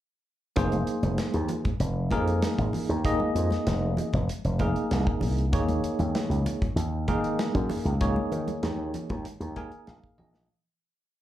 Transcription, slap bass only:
0, 0, Header, 1, 3, 480
1, 0, Start_track
1, 0, Key_signature, -4, "minor"
1, 0, Tempo, 620476
1, 444, Time_signature, 4, 2, 24, 8
1, 8673, End_track
2, 0, Start_track
2, 0, Title_t, "Slap bass"
2, 0, Program_c, 0, 36
2, 434, Note_on_c, 0, 29, 94
2, 665, Note_off_c, 0, 29, 0
2, 793, Note_on_c, 0, 29, 86
2, 910, Note_off_c, 0, 29, 0
2, 1035, Note_on_c, 0, 39, 77
2, 1151, Note_off_c, 0, 39, 0
2, 1390, Note_on_c, 0, 29, 85
2, 1622, Note_off_c, 0, 29, 0
2, 1635, Note_on_c, 0, 41, 96
2, 1864, Note_off_c, 0, 41, 0
2, 1998, Note_on_c, 0, 32, 78
2, 2111, Note_off_c, 0, 32, 0
2, 2236, Note_on_c, 0, 39, 91
2, 2466, Note_off_c, 0, 39, 0
2, 2592, Note_on_c, 0, 41, 84
2, 2711, Note_off_c, 0, 41, 0
2, 2836, Note_on_c, 0, 29, 73
2, 3064, Note_off_c, 0, 29, 0
2, 3200, Note_on_c, 0, 29, 80
2, 3311, Note_off_c, 0, 29, 0
2, 3438, Note_on_c, 0, 29, 83
2, 3666, Note_off_c, 0, 29, 0
2, 3799, Note_on_c, 0, 36, 69
2, 3914, Note_off_c, 0, 36, 0
2, 4036, Note_on_c, 0, 36, 75
2, 4279, Note_off_c, 0, 36, 0
2, 4279, Note_on_c, 0, 39, 102
2, 4506, Note_off_c, 0, 39, 0
2, 4636, Note_on_c, 0, 39, 89
2, 4750, Note_off_c, 0, 39, 0
2, 4870, Note_on_c, 0, 37, 79
2, 4986, Note_off_c, 0, 37, 0
2, 5228, Note_on_c, 0, 39, 86
2, 5461, Note_off_c, 0, 39, 0
2, 5476, Note_on_c, 0, 51, 89
2, 5706, Note_off_c, 0, 51, 0
2, 5836, Note_on_c, 0, 42, 77
2, 5951, Note_off_c, 0, 42, 0
2, 6074, Note_on_c, 0, 37, 94
2, 6306, Note_off_c, 0, 37, 0
2, 6433, Note_on_c, 0, 51, 71
2, 6553, Note_off_c, 0, 51, 0
2, 6677, Note_on_c, 0, 39, 79
2, 6907, Note_off_c, 0, 39, 0
2, 7040, Note_on_c, 0, 39, 80
2, 7154, Note_off_c, 0, 39, 0
2, 7273, Note_on_c, 0, 39, 78
2, 7507, Note_off_c, 0, 39, 0
2, 7639, Note_on_c, 0, 34, 78
2, 7758, Note_off_c, 0, 34, 0
2, 7882, Note_on_c, 0, 34, 78
2, 8111, Note_off_c, 0, 34, 0
2, 8673, End_track
3, 0, Start_track
3, 0, Title_t, "Muted slap bass strokes"
3, 673, Note_on_c, 9, 29, 35
3, 750, Note_off_c, 9, 29, 0
3, 1277, Note_on_c, 9, 29, 35
3, 1354, Note_off_c, 9, 29, 0
3, 2115, Note_on_c, 9, 29, 34
3, 2193, Note_off_c, 9, 29, 0
3, 3920, Note_on_c, 9, 29, 37
3, 3997, Note_off_c, 9, 29, 0
3, 4515, Note_on_c, 9, 29, 31
3, 4592, Note_off_c, 9, 29, 0
3, 5119, Note_on_c, 9, 29, 37
3, 5196, Note_off_c, 9, 29, 0
3, 5956, Note_on_c, 9, 29, 35
3, 6033, Note_off_c, 9, 29, 0
3, 8673, End_track
0, 0, End_of_file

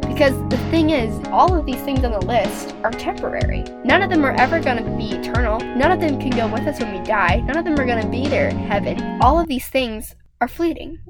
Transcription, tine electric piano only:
0, 0, Header, 1, 2, 480
1, 0, Start_track
1, 0, Tempo, 967742
1, 1694, Time_signature, 4, 2, 24, 8
1, 4686, End_track
2, 0, Start_track
2, 0, Title_t, "Tine electric piano"
2, 0, Program_c, 0, 4
2, 9, Note_on_c, 0, 56, 84
2, 10, Note_on_c, 0, 61, 77
2, 13, Note_on_c, 0, 63, 78
2, 16, Note_on_c, 0, 66, 97
2, 106, Note_off_c, 0, 56, 0
2, 107, Note_off_c, 0, 61, 0
2, 108, Note_off_c, 0, 63, 0
2, 109, Note_off_c, 0, 66, 0
2, 131, Note_on_c, 0, 56, 78
2, 135, Note_on_c, 0, 61, 70
2, 140, Note_on_c, 0, 63, 70
2, 146, Note_on_c, 0, 68, 83
2, 1436, Note_off_c, 0, 56, 0
2, 1438, Note_off_c, 0, 61, 0
2, 1441, Note_off_c, 0, 63, 0
2, 1444, Note_off_c, 0, 68, 0
2, 1926, Note_on_c, 0, 58, 86
2, 1929, Note_on_c, 0, 59, 81
2, 1933, Note_on_c, 0, 63, 76
2, 1935, Note_on_c, 0, 66, 95
2, 2025, Note_off_c, 0, 58, 0
2, 2026, Note_off_c, 0, 59, 0
2, 2028, Note_off_c, 0, 63, 0
2, 2029, Note_off_c, 0, 66, 0
2, 2049, Note_on_c, 0, 70, 73
2, 2053, Note_on_c, 0, 59, 70
2, 2057, Note_on_c, 0, 63, 72
2, 2063, Note_on_c, 0, 68, 84
2, 3355, Note_off_c, 0, 70, 0
2, 3357, Note_off_c, 0, 59, 0
2, 3359, Note_off_c, 0, 63, 0
2, 3362, Note_off_c, 0, 68, 0
2, 3848, Note_on_c, 0, 56, 85
2, 3851, Note_on_c, 0, 58, 80
2, 3855, Note_on_c, 0, 61, 80
2, 3856, Note_on_c, 0, 65, 96
2, 3945, Note_off_c, 0, 56, 0
2, 3947, Note_off_c, 0, 58, 0
2, 3949, Note_off_c, 0, 61, 0
2, 3949, Note_off_c, 0, 65, 0
2, 3968, Note_on_c, 0, 56, 77
2, 3973, Note_on_c, 0, 58, 71
2, 3979, Note_on_c, 0, 61, 73
2, 3984, Note_on_c, 0, 54, 88
2, 4686, Note_off_c, 0, 54, 0
2, 4686, Note_off_c, 0, 56, 0
2, 4686, Note_off_c, 0, 58, 0
2, 4686, Note_off_c, 0, 61, 0
2, 4686, End_track
0, 0, End_of_file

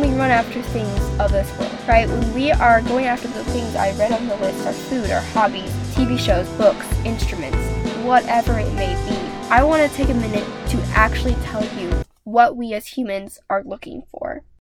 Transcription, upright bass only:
0, 0, Header, 1, 3, 480
1, 0, Start_track
1, 0, Key_signature, 0, "minor"
1, 0, Tempo, 625000
1, 747, Time_signature, 4, 2, 24, 8
1, 9234, End_track
2, 0, Start_track
2, 0, Title_t, "Upright bass"
2, 0, Program_c, 0, 32
2, 29, Note_on_c, 0, 35, 93
2, 232, Note_off_c, 0, 35, 0
2, 508, Note_on_c, 0, 35, 99
2, 712, Note_off_c, 0, 35, 0
2, 747, Note_on_c, 0, 36, 108
2, 1063, Note_off_c, 0, 36, 0
2, 1473, Note_on_c, 0, 35, 89
2, 1674, Note_off_c, 0, 35, 0
2, 1948, Note_on_c, 0, 36, 92
2, 2152, Note_off_c, 0, 36, 0
2, 2669, Note_on_c, 0, 40, 103
2, 3076, Note_off_c, 0, 40, 0
2, 3869, Note_on_c, 0, 40, 88
2, 4073, Note_off_c, 0, 40, 0
2, 4348, Note_on_c, 0, 31, 94
2, 4552, Note_off_c, 0, 31, 0
2, 4584, Note_on_c, 0, 33, 115
2, 4901, Note_off_c, 0, 33, 0
2, 5313, Note_on_c, 0, 31, 93
2, 5514, Note_off_c, 0, 31, 0
2, 5786, Note_on_c, 0, 33, 99
2, 5991, Note_off_c, 0, 33, 0
2, 6504, Note_on_c, 0, 31, 114
2, 6914, Note_off_c, 0, 31, 0
2, 7707, Note_on_c, 0, 35, 91
2, 7911, Note_off_c, 0, 35, 0
2, 8185, Note_on_c, 0, 35, 102
2, 8390, Note_off_c, 0, 35, 0
2, 8426, Note_on_c, 0, 36, 103
2, 8742, Note_off_c, 0, 36, 0
2, 9153, Note_on_c, 0, 35, 89
2, 9234, Note_off_c, 0, 35, 0
2, 9234, End_track
3, 0, Start_track
3, 0, Title_t, "Muted upright bass strokes"
3, 1841, Note_on_c, 9, 29, 46
3, 1918, Note_off_c, 9, 29, 0
3, 3761, Note_on_c, 9, 29, 47
3, 3838, Note_off_c, 9, 29, 0
3, 5681, Note_on_c, 9, 29, 49
3, 5758, Note_off_c, 9, 29, 0
3, 7598, Note_on_c, 9, 29, 51
3, 7675, Note_off_c, 9, 29, 0
3, 9234, End_track
0, 0, End_of_file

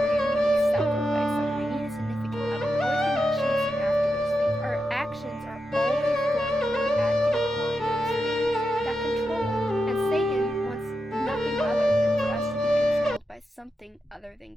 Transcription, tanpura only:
0, 0, Header, 1, 2, 480
1, 0, Start_track
1, 0, Tempo, 500000
1, 12638, End_track
2, 0, Start_track
2, 0, Title_t, "Tanpura"
2, 0, Program_c, 0, 104
2, 0, Note_on_c, 0, 38, 61
2, 0, Note_on_c, 0, 45, 57
2, 0, Note_on_c, 0, 50, 59
2, 106, Note_off_c, 0, 38, 0
2, 110, Note_on_c, 0, 38, 60
2, 710, Note_off_c, 0, 45, 0
2, 714, Note_on_c, 0, 45, 59
2, 1294, Note_off_c, 0, 50, 0
2, 1294, Note_on_c, 0, 50, 57
2, 1904, Note_off_c, 0, 45, 0
2, 1904, Note_on_c, 0, 45, 52
2, 2495, Note_off_c, 0, 50, 0
2, 2495, Note_on_c, 0, 50, 52
2, 3091, Note_off_c, 0, 50, 0
2, 3091, Note_on_c, 0, 50, 55
2, 3688, Note_off_c, 0, 38, 0
2, 3692, Note_on_c, 0, 38, 51
2, 4284, Note_off_c, 0, 45, 0
2, 4284, Note_on_c, 0, 45, 57
2, 4891, Note_off_c, 0, 50, 0
2, 4895, Note_on_c, 0, 50, 55
2, 5483, Note_off_c, 0, 50, 0
2, 5483, Note_on_c, 0, 50, 63
2, 6072, Note_off_c, 0, 38, 0
2, 6076, Note_on_c, 0, 38, 57
2, 6665, Note_off_c, 0, 45, 0
2, 6668, Note_on_c, 0, 45, 47
2, 7255, Note_off_c, 0, 50, 0
2, 7255, Note_on_c, 0, 50, 55
2, 7845, Note_off_c, 0, 50, 0
2, 7845, Note_on_c, 0, 50, 57
2, 8441, Note_off_c, 0, 38, 0
2, 8445, Note_on_c, 0, 38, 52
2, 9030, Note_off_c, 0, 45, 0
2, 9034, Note_on_c, 0, 45, 51
2, 9640, Note_off_c, 0, 50, 0
2, 9640, Note_on_c, 0, 50, 52
2, 10234, Note_off_c, 0, 50, 0
2, 10234, Note_on_c, 0, 50, 50
2, 10819, Note_off_c, 0, 38, 0
2, 10823, Note_on_c, 0, 38, 56
2, 11413, Note_off_c, 0, 45, 0
2, 11417, Note_on_c, 0, 45, 53
2, 12025, Note_off_c, 0, 50, 0
2, 12025, Note_on_c, 0, 50, 59
2, 12638, Note_off_c, 0, 38, 0
2, 12638, Note_off_c, 0, 45, 0
2, 12638, Note_off_c, 0, 50, 0
2, 12638, End_track
0, 0, End_of_file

